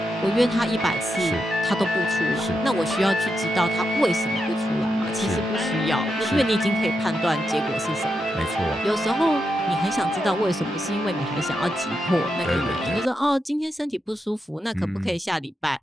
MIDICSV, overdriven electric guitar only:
0, 0, Header, 1, 2, 480
1, 0, Start_track
1, 0, Tempo, 529568
1, 707, Time_signature, 4, 2, 24, 8
1, 11830, End_track
2, 0, Start_track
2, 0, Title_t, "Overdriven electric guitar"
2, 0, Program_c, 0, 29
2, 0, Note_on_c, 0, 45, 71
2, 0, Note_on_c, 0, 52, 87
2, 0, Note_on_c, 0, 57, 90
2, 696, Note_off_c, 0, 45, 0
2, 699, Note_off_c, 0, 52, 0
2, 699, Note_on_c, 0, 45, 87
2, 702, Note_on_c, 0, 52, 85
2, 706, Note_off_c, 0, 57, 0
2, 710, Note_on_c, 0, 57, 100
2, 1670, Note_off_c, 0, 45, 0
2, 1674, Note_on_c, 0, 45, 72
2, 1682, Note_off_c, 0, 52, 0
2, 1686, Note_on_c, 0, 52, 78
2, 1695, Note_off_c, 0, 57, 0
2, 1698, Note_on_c, 0, 57, 90
2, 2632, Note_off_c, 0, 45, 0
2, 2635, Note_on_c, 0, 45, 92
2, 2642, Note_off_c, 0, 52, 0
2, 2645, Note_on_c, 0, 52, 97
2, 2654, Note_off_c, 0, 57, 0
2, 2658, Note_on_c, 0, 57, 108
2, 3582, Note_off_c, 0, 45, 0
2, 3586, Note_on_c, 0, 45, 79
2, 3593, Note_off_c, 0, 52, 0
2, 3596, Note_on_c, 0, 52, 74
2, 3603, Note_off_c, 0, 57, 0
2, 3606, Note_on_c, 0, 57, 82
2, 4549, Note_off_c, 0, 45, 0
2, 4552, Note_on_c, 0, 45, 85
2, 4554, Note_off_c, 0, 52, 0
2, 4558, Note_on_c, 0, 52, 100
2, 4565, Note_off_c, 0, 57, 0
2, 4569, Note_on_c, 0, 57, 104
2, 5495, Note_off_c, 0, 45, 0
2, 5500, Note_off_c, 0, 52, 0
2, 5506, Note_off_c, 0, 57, 0
2, 5506, Note_on_c, 0, 45, 74
2, 5516, Note_on_c, 0, 52, 73
2, 5519, Note_on_c, 0, 57, 87
2, 6450, Note_off_c, 0, 52, 0
2, 6453, Note_off_c, 0, 57, 0
2, 6454, Note_off_c, 0, 45, 0
2, 6461, Note_on_c, 0, 52, 82
2, 6463, Note_on_c, 0, 45, 77
2, 6464, Note_on_c, 0, 57, 89
2, 6754, Note_off_c, 0, 45, 0
2, 6759, Note_off_c, 0, 57, 0
2, 6761, Note_off_c, 0, 52, 0
2, 6765, Note_on_c, 0, 45, 75
2, 6770, Note_on_c, 0, 57, 80
2, 6772, Note_on_c, 0, 52, 70
2, 6935, Note_off_c, 0, 45, 0
2, 6935, Note_off_c, 0, 52, 0
2, 6941, Note_off_c, 0, 57, 0
2, 6946, Note_on_c, 0, 45, 74
2, 6946, Note_on_c, 0, 52, 87
2, 6952, Note_on_c, 0, 57, 95
2, 7231, Note_off_c, 0, 45, 0
2, 7235, Note_off_c, 0, 52, 0
2, 7240, Note_off_c, 0, 57, 0
2, 7242, Note_on_c, 0, 45, 77
2, 7246, Note_on_c, 0, 52, 76
2, 7251, Note_on_c, 0, 57, 75
2, 7399, Note_off_c, 0, 45, 0
2, 7401, Note_off_c, 0, 57, 0
2, 7402, Note_off_c, 0, 52, 0
2, 7410, Note_on_c, 0, 45, 81
2, 7412, Note_on_c, 0, 57, 88
2, 7413, Note_on_c, 0, 52, 81
2, 7693, Note_off_c, 0, 45, 0
2, 7693, Note_off_c, 0, 52, 0
2, 7697, Note_off_c, 0, 57, 0
2, 7704, Note_on_c, 0, 45, 75
2, 7704, Note_on_c, 0, 52, 87
2, 7708, Note_on_c, 0, 57, 84
2, 7874, Note_off_c, 0, 45, 0
2, 7885, Note_off_c, 0, 57, 0
2, 7885, Note_on_c, 0, 45, 89
2, 7886, Note_off_c, 0, 52, 0
2, 7896, Note_on_c, 0, 57, 95
2, 7897, Note_on_c, 0, 52, 88
2, 8179, Note_off_c, 0, 45, 0
2, 8183, Note_off_c, 0, 52, 0
2, 8186, Note_off_c, 0, 57, 0
2, 8190, Note_on_c, 0, 45, 81
2, 8194, Note_on_c, 0, 52, 73
2, 8197, Note_on_c, 0, 57, 79
2, 8365, Note_off_c, 0, 45, 0
2, 8367, Note_off_c, 0, 52, 0
2, 8368, Note_off_c, 0, 57, 0
2, 8370, Note_on_c, 0, 43, 88
2, 8371, Note_on_c, 0, 50, 90
2, 8378, Note_on_c, 0, 55, 102
2, 8671, Note_off_c, 0, 43, 0
2, 8678, Note_off_c, 0, 50, 0
2, 8681, Note_off_c, 0, 55, 0
2, 8681, Note_on_c, 0, 43, 70
2, 8689, Note_on_c, 0, 50, 82
2, 8692, Note_on_c, 0, 55, 78
2, 8856, Note_off_c, 0, 43, 0
2, 8861, Note_off_c, 0, 55, 0
2, 8862, Note_off_c, 0, 50, 0
2, 8867, Note_on_c, 0, 43, 89
2, 8872, Note_on_c, 0, 55, 92
2, 8873, Note_on_c, 0, 50, 84
2, 9156, Note_off_c, 0, 43, 0
2, 9161, Note_off_c, 0, 50, 0
2, 9163, Note_off_c, 0, 55, 0
2, 9167, Note_on_c, 0, 43, 73
2, 9172, Note_on_c, 0, 50, 84
2, 9174, Note_on_c, 0, 55, 87
2, 9338, Note_off_c, 0, 43, 0
2, 9346, Note_off_c, 0, 50, 0
2, 9347, Note_off_c, 0, 55, 0
2, 9349, Note_on_c, 0, 43, 86
2, 9357, Note_on_c, 0, 50, 88
2, 9358, Note_on_c, 0, 55, 91
2, 9645, Note_off_c, 0, 55, 0
2, 9646, Note_off_c, 0, 43, 0
2, 9648, Note_off_c, 0, 50, 0
2, 9656, Note_on_c, 0, 55, 86
2, 9657, Note_on_c, 0, 43, 74
2, 9659, Note_on_c, 0, 50, 73
2, 9820, Note_off_c, 0, 43, 0
2, 9820, Note_off_c, 0, 50, 0
2, 9825, Note_off_c, 0, 55, 0
2, 9830, Note_on_c, 0, 50, 92
2, 9831, Note_on_c, 0, 43, 85
2, 9835, Note_on_c, 0, 55, 107
2, 10112, Note_off_c, 0, 43, 0
2, 10123, Note_off_c, 0, 50, 0
2, 10123, Note_on_c, 0, 43, 78
2, 10126, Note_off_c, 0, 55, 0
2, 10134, Note_on_c, 0, 50, 78
2, 10137, Note_on_c, 0, 55, 83
2, 10291, Note_off_c, 0, 43, 0
2, 10297, Note_off_c, 0, 50, 0
2, 10299, Note_off_c, 0, 55, 0
2, 10312, Note_on_c, 0, 41, 85
2, 10319, Note_on_c, 0, 48, 88
2, 10325, Note_on_c, 0, 53, 96
2, 10598, Note_off_c, 0, 41, 0
2, 10607, Note_off_c, 0, 48, 0
2, 10609, Note_on_c, 0, 41, 77
2, 10611, Note_off_c, 0, 53, 0
2, 10617, Note_on_c, 0, 48, 89
2, 10622, Note_on_c, 0, 53, 84
2, 10775, Note_off_c, 0, 41, 0
2, 10783, Note_off_c, 0, 48, 0
2, 10786, Note_on_c, 0, 41, 82
2, 10789, Note_off_c, 0, 53, 0
2, 10794, Note_on_c, 0, 48, 94
2, 10800, Note_on_c, 0, 53, 96
2, 11081, Note_off_c, 0, 41, 0
2, 11085, Note_off_c, 0, 48, 0
2, 11086, Note_off_c, 0, 53, 0
2, 11092, Note_on_c, 0, 41, 71
2, 11096, Note_on_c, 0, 48, 76
2, 11097, Note_on_c, 0, 53, 88
2, 11258, Note_off_c, 0, 48, 0
2, 11258, Note_off_c, 0, 53, 0
2, 11260, Note_off_c, 0, 41, 0
2, 11269, Note_on_c, 0, 48, 81
2, 11269, Note_on_c, 0, 53, 92
2, 11270, Note_on_c, 0, 41, 88
2, 11552, Note_off_c, 0, 41, 0
2, 11553, Note_off_c, 0, 48, 0
2, 11558, Note_off_c, 0, 53, 0
2, 11563, Note_on_c, 0, 41, 77
2, 11564, Note_on_c, 0, 48, 85
2, 11569, Note_on_c, 0, 53, 90
2, 11726, Note_off_c, 0, 41, 0
2, 11729, Note_off_c, 0, 48, 0
2, 11733, Note_off_c, 0, 53, 0
2, 11737, Note_on_c, 0, 41, 87
2, 11740, Note_on_c, 0, 48, 93
2, 11744, Note_on_c, 0, 53, 97
2, 11830, Note_off_c, 0, 41, 0
2, 11830, Note_off_c, 0, 48, 0
2, 11830, Note_off_c, 0, 53, 0
2, 11830, End_track
0, 0, End_of_file